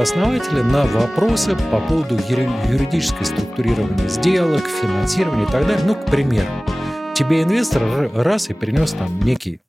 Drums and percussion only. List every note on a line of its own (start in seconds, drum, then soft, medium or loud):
0.09 closed hi-hat medium
0.24 kick loud
0.24 snare soft
0.24 closed hi-hat medium
0.38 closed hi-hat medium
0.38 muted conga medium
0.69 kick medium
0.69 closed hi-hat medium
0.69 muted conga soft
0.69 low conga medium
0.84 kick medium
0.84 closed hi-hat medium
0.99 snare loud
0.99 closed hi-hat medium
0.99 high conga medium
1.29 kick medium
1.29 open hi-hat medium
1.44 closed hi-hat soft
1.44 high conga medium
1.59 kick loud
1.59 closed hi-hat loud
1.59 muted conga medium
1.89 kick loud
1.89 closed hi-hat medium
2.04 snare soft
2.04 closed hi-hat soft
2.18 snare loud
2.18 closed hi-hat loud
2.18 high conga medium
2.33 closed hi-hat soft
2.48 open hi-hat soft
2.63 kick medium
2.63 closed hi-hat medium
2.78 kick medium
2.78 closed hi-hat medium
2.78 muted conga medium
3.08 kick medium
3.08 closed hi-hat medium
3.08 muted conga medium
3.23 closed hi-hat medium
3.38 snare loud
3.38 closed hi-hat medium
3.38 high conga medium
3.68 kick medium
3.68 open hi-hat medium
3.82 closed hi-hat medium
3.82 high conga medium
3.98 kick loud
3.98 closed hi-hat loud
3.98 muted conga medium
4.13 closed hi-hat soft
4.28 closed hi-hat medium
4.42 snare soft
4.42 closed hi-hat soft
4.57 snare loud
4.57 closed hi-hat loud
4.57 high conga medium
4.87 closed hi-hat medium
5.02 kick loud
5.02 snare soft
5.02 closed hi-hat medium
5.17 closed hi-hat medium
5.17 muted conga soft
5.33 closed hi-hat soft
5.48 kick medium
5.48 closed hi-hat medium
5.48 muted conga medium
5.48 low conga medium
5.62 kick medium
5.62 closed hi-hat soft
5.77 snare loud
5.77 closed hi-hat medium
5.77 high conga medium
5.92 closed hi-hat soft
6.07 kick medium
6.07 open hi-hat medium
6.22 closed hi-hat soft
6.22 high conga medium
6.38 kick loud
6.38 snare loud
6.38 crash medium
6.68 kick loud
6.68 snare loud
7.72 kick loud
7.72 snare loud
7.72 crash medium
8.77 kick loud
8.77 crash loud
8.77 cowbell medium
8.77 muted conga medium
9.07 closed hi-hat medium
9.07 muted conga soft
9.21 kick medium
9.21 snare soft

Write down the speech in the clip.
основателя на вопросы по поводу юри- юридической структурирования сделок, финансирования и так далее. Ну, к примеру, тебе инвестор раз и принес там некий